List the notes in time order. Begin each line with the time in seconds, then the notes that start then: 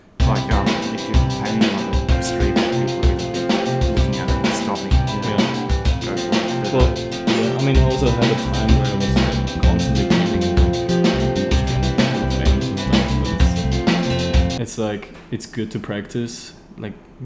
0.20 C3 G3, kick, closed hi-hat
0.35 E4, closed hi-hat
0.51 E3 C4, kick, closed hi-hat
0.66 E4, snare, closed hi-hat
0.82 G2 C4, closed hi-hat
0.98 E4, closed hi-hat
1.14 C3 G3, kick, closed hi-hat
1.29 E4, closed hi-hat
1.45 E3 C4, closed hi-hat
1.61 E4, snare, closed hi-hat
1.77 G2 C4, closed hi-hat
1.93 kick, closed hi-hat
2.08 F2 F3 A3 C4 F4, kick, closed hi-hat
2.25 F4, closed hi-hat
2.40 F3 C4, kick, closed hi-hat
2.56 F4, snare, closed hi-hat
2.70 C3 C4, closed hi-hat
2.87 F4, closed hi-hat
3.03 F2 A3, kick, closed hi-hat
3.19 F4, closed hi-hat
3.34 F3 C4, closed hi-hat
3.49 G4, snare, closed hi-hat
3.65 C3 C4, closed hi-hat
3.81 F4, kick, closed hi-hat
3.97 C3 G3, kick, closed hi-hat
4.12 E4, closed hi-hat
4.28 E3 C4, kick, closed hi-hat
4.44 E4, snare, closed hi-hat
4.59 G2 C4, closed hi-hat
4.75 E4, closed hi-hat
4.91 C3 G3, kick, closed hi-hat
5.07 E4, closed hi-hat
5.22 E3 C4, closed hi-hat
5.37 C3, snare, closed hi-hat
5.53 D3, closed hi-hat
5.68 E3, kick, closed hi-hat
5.85 F2 A3, kick, closed hi-hat
6.01 F4, closed hi-hat
6.16 F3 C4, closed hi-hat
6.32 F4, snare, closed hi-hat
6.48 C3 C4, closed hi-hat
6.64 F4, closed hi-hat
6.79 A3, muted steel-string acoustic guitar stroke, kick, closed hi-hat
6.96 F4, closed hi-hat
7.11 F3 C4, closed hi-hat
7.27 E4, snare, closed hi-hat
7.34 G4
7.43 C3 C4, closed hi-hat
7.59 F4, closed hi-hat
7.74 C2 C3 C4, kick, closed hi-hat
7.90 G3, closed hi-hat
7.97 C2
8.06 E3 E4, closed hi-hat
8.21 C3 C4, snare, closed hi-hat
8.37 G2 G3, closed hi-hat
8.45 C2
8.54 C4, closed hi-hat
8.68 C3 C4, kick, closed hi-hat
8.84 G3, closed hi-hat
8.93 G2
9.00 E3 E4, closed hi-hat
9.08 C2
9.15 C4, snare, closed hi-hat
9.30 C2 G2 G3, closed hi-hat
9.47 C4, closed hi-hat
9.55 E2
9.63 F2 C4, kick, closed hi-hat
9.79 A3, closed hi-hat
9.86 C2
9.95 F3 F4, closed hi-hat
10.10 F3 C4, snare, closed hi-hat
10.26 A3, closed hi-hat
10.34 F2
10.41 C4, closed hi-hat
10.56 F2 C4, kick, closed hi-hat
10.72 A3, closed hi-hat
10.88 F3 G4, closed hi-hat
11.04 C4, snare, closed hi-hat
11.13 C2
11.20 C3 A3, closed hi-hat
11.35 G2 C4, closed hi-hat
11.51 C2 C3 C4, kick, closed hi-hat
11.67 G3, closed hi-hat
11.75 C2
11.82 E3 E4, closed hi-hat
11.98 C3 C4, snare, closed hi-hat
12.14 G2 G3, closed hi-hat
12.22 C2
12.30 C4, closed hi-hat
12.45 C3 C4, kick, closed hi-hat
12.61 muted steel-string acoustic guitar stroke, closed hi-hat
12.71 G2
12.77 E3 E4, closed hi-hat
12.86 C2
12.93 muted steel-string acoustic guitar stroke, snare, closed hi-hat
13.08 C2 D3, closed hi-hat
13.24 E3, closed hi-hat
13.32 E2
13.40 F2 C4, kick, closed hi-hat
13.56 A3, closed hi-hat
13.64 C2
13.71 F3 F4, closed hi-hat
13.87 F3 C4, snare, closed hi-hat
14.03 C3 G3, closed hi-hat
14.10 F2 A3
14.18 C4, closed hi-hat
14.33 F2 C4, kick, closed hi-hat
14.50 closed hi-hat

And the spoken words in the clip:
like um, if you're painting on a street where people are going to be looking at it and stopping. You know, yeah go for it. But Well, uh, yeah I mean also had a time where I was like constantly painting like Austrian Hall of Fames and stuff but it's it's like it's good to practice like